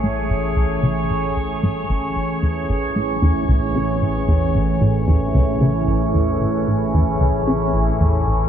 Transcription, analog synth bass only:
X:1
M:4/4
L:1/8
Q:1/4=113
K:A
V:1 name="Analog synth bass" clef=bass
A,, A,,, C,, C, A,,, C,, G,, A,,, | A,,, E,, A,,, A,, E,, C,, C, A,,, | E,, A,,, A,, E,, C,, C, A,,, E,, | A,,, A,, E,, C,, C, A,,, E,, A,,, |]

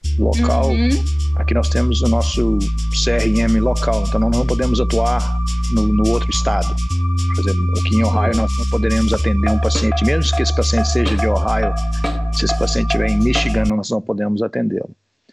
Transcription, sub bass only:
X:1
M:4/4
L:1/8
Q:"Swing 16ths" 1/4=105
K:Aphr
V:1 name="Sub bass" clef=bass
D,,8 | A,,,8 | B,,,6 B,,,2 | F,,4- F,, C,,3 |
D,,8 | A,,,8 |]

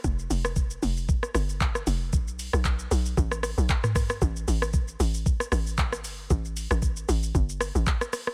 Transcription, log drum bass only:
X:1
M:4/4
L:1/16
Q:"Swing 16ths" 1/4=115
K:G
V:1 name="Log drum bass" clef=bass
=F,,,2 F,,,4 F,,,3 z G,,,4 F,,,2 | B,,,3 B,,,3 B,,,2 A,,,3 B,,, z4 | A,,,2 A,,,4 A,,,3 z A,,,4 G,,,2 | A,,,3 A,,,3 A,,,2 G,,,3 A,,, z4 |]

